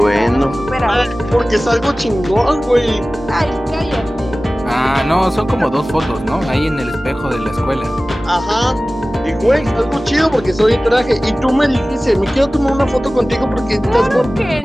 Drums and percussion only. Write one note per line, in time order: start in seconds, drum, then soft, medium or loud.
0.01 open hi-hat medium
0.01 high bongo medium
0.01 shaker medium
0.16 cross-stick loud
0.16 low bongo medium
0.16 shaker soft
0.27 kick loud
0.27 low conga medium
0.27 shaker medium
0.41 shaker medium
0.53 open hi-hat medium
0.53 low bongo medium
0.53 shaker loud
0.68 cross-stick medium
0.68 shaker soft
0.79 kick loud
0.79 high bongo medium
0.79 shaker medium
0.93 shaker medium
1.05 open hi-hat medium
1.05 shaker loud
1.20 cross-stick loud
1.20 shaker medium
1.31 kick loud
1.31 low conga medium
1.31 shaker medium
1.46 shaker medium
1.58 snare medium
1.58 open hi-hat medium
1.58 shaker loud
1.72 kick loud
1.72 cross-stick loud
1.72 low bongo medium
1.72 shaker medium
1.84 kick loud
1.84 clap loud
1.84 high bongo medium
1.84 low conga medium
1.84 shaker medium
1.98 snare medium
1.98 shaker medium
2.10 open hi-hat medium
2.10 high bongo medium
2.10 shaker medium
2.24 snare medium
2.24 low bongo medium
2.24 shaker soft
2.36 kick loud
2.36 low conga medium
2.36 shaker medium
2.50 shaker medium
2.62 open hi-hat medium
2.62 low bongo medium
2.62 shaker loud
2.76 cross-stick medium
2.76 shaker soft
2.88 kick loud
2.88 high bongo medium
2.88 shaker medium
3.02 shaker medium
3.14 cross-stick medium
3.14 open hi-hat medium
3.14 shaker loud
3.28 cross-stick loud
3.28 shaker medium
3.40 kick loud
3.40 low conga medium
3.40 shaker medium
3.55 shaker medium
3.67 open hi-hat medium
3.67 shaker loud
3.80 kick loud
3.80 low bongo medium
3.80 shaker medium
3.92 kick loud
3.92 clap loud
3.92 high bongo medium
3.92 low conga medium
3.92 shaker medium
4.06 shaker medium
4.18 open hi-hat medium
4.18 high bongo medium
4.18 shaker medium
4.33 cross-stick loud
4.33 low bongo medium
4.33 shaker soft
4.44 kick loud
4.44 low conga medium
4.44 shaker medium
4.59 shaker medium
4.70 open hi-hat medium
4.70 low bongo medium
4.70 shaker loud
4.85 cross-stick medium
4.85 shaker soft
4.96 kick loud
4.96 clap medium
4.96 high bongo medium
4.96 shaker medium
5.22 open hi-hat medium
5.22 shaker loud
5.37 low bongo medium
5.37 shaker medium
5.49 kick loud
5.49 low conga medium
5.49 shaker medium
5.64 shaker medium
5.75 snare medium
5.75 open hi-hat medium
5.75 shaker loud
5.89 cross-stick loud
5.89 low bongo medium
5.89 shaker medium
6.01 kick loud
6.01 clap loud
6.01 high bongo medium
6.01 low conga medium
6.01 shaker medium
6.15 high bongo medium
6.15 shaker medium
6.27 cross-stick loud
6.27 open hi-hat medium
6.27 high bongo medium
6.27 shaker medium
6.42 snare medium
6.42 low bongo medium
6.42 shaker soft
6.53 kick loud
6.53 low conga medium
6.53 shaker medium
6.68 shaker medium
6.79 open hi-hat medium
6.79 low bongo medium
6.79 shaker loud
6.94 cross-stick medium
6.94 shaker soft
7.05 kick loud
7.05 high bongo medium
7.05 shaker medium
7.20 shaker medium
7.31 cross-stick medium
7.31 open hi-hat medium
7.31 shaker loud
7.46 cross-stick loud
7.46 shaker medium
7.57 kick loud
7.57 low conga medium
7.57 shaker medium
7.72 shaker medium
7.84 open hi-hat medium
7.84 shaker loud
7.98 kick loud
7.98 low bongo medium
7.98 shaker medium
8.10 kick loud
8.10 clap loud
8.10 high bongo medium
8.10 low conga medium
8.10 shaker medium
8.24 shaker medium
8.36 open hi-hat medium
8.36 high bongo medium
8.36 shaker medium
8.50 cross-stick loud
8.50 low bongo medium
8.50 shaker soft
8.62 kick loud
8.62 low conga medium
8.62 shaker medium
8.76 shaker medium
8.88 open hi-hat medium
8.88 low bongo medium
8.88 shaker loud
9.03 cross-stick medium
9.03 shaker soft
9.14 kick loud
9.14 high bongo medium
9.14 shaker medium
9.28 shaker medium
9.40 open hi-hat medium
9.40 shaker loud
9.55 cross-stick loud
9.55 shaker medium
9.66 kick loud
9.66 low conga medium
9.66 shaker medium
9.81 shaker medium
9.93 snare medium
9.93 open hi-hat medium
9.93 shaker loud
10.06 kick loud
10.06 cross-stick loud
10.06 low bongo medium
10.06 shaker medium
10.19 kick loud
10.19 clap loud
10.19 high bongo medium
10.19 low conga medium
10.19 shaker medium
10.33 snare medium
10.33 shaker medium
10.45 open hi-hat medium
10.45 high bongo medium
10.45 shaker medium
10.59 snare medium
10.59 low bongo medium
10.59 shaker soft
10.71 kick loud
10.71 low conga medium
10.71 shaker medium
10.85 shaker medium
10.97 open hi-hat medium
10.97 low bongo medium
10.97 shaker loud
11.11 cross-stick medium
11.11 shaker soft
11.22 kick loud
11.22 high bongo medium
11.22 shaker medium
11.37 shaker medium
11.49 cross-stick medium
11.49 open hi-hat medium
11.49 shaker loud
11.63 cross-stick loud
11.63 shaker medium
11.75 kick loud
11.75 low conga medium
11.75 shaker medium
11.90 shaker medium
12.02 open hi-hat medium
12.02 shaker loud
12.15 kick loud
12.15 low bongo medium
12.15 shaker medium
12.27 kick loud
12.27 clap loud
12.27 high bongo medium
12.27 low conga medium
12.27 shaker medium
12.41 shaker medium
12.53 open hi-hat medium
12.53 high bongo medium
12.53 shaker medium
12.68 cross-stick loud
12.68 low bongo medium
12.68 shaker soft
12.79 kick loud
12.79 high tom medium
12.79 low conga medium
12.79 shaker medium
12.94 high tom medium
12.94 shaker medium
13.05 open hi-hat medium
13.05 high tom medium
13.05 low bongo medium
13.05 shaker loud
13.20 high tom medium
13.20 shaker soft
13.31 kick loud
13.31 mid tom medium
13.31 high bongo medium
13.31 shaker medium
13.46 mid tom medium
13.57 open hi-hat medium
13.57 mid tom medium
13.57 shaker loud
13.72 mid tom medium
13.72 low bongo medium
13.72 shaker medium
13.84 kick loud
13.84 mid tom medium
13.84 low conga medium
13.84 shaker medium
13.98 mid tom medium
13.98 shaker medium
14.10 mid tom loud
14.10 open hi-hat medium
14.10 shaker loud
14.24 mid tom medium
14.24 low bongo medium
14.24 shaker medium
14.36 kick loud
14.36 floor tom loud
14.36 high bongo medium
14.36 low conga medium
14.36 shaker medium
14.50 floor tom medium
14.50 shaker medium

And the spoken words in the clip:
Bueno. porque es algo chingón, güey. Ay, cállate. Ah, no, son como dos fotos, ¿no? Ahí en el espejo de la escuela. Ajá. Y güey, es algo chido porque soy en traje. Y tú me dijiste, me quiero tomar una foto contigo porque estás Claro que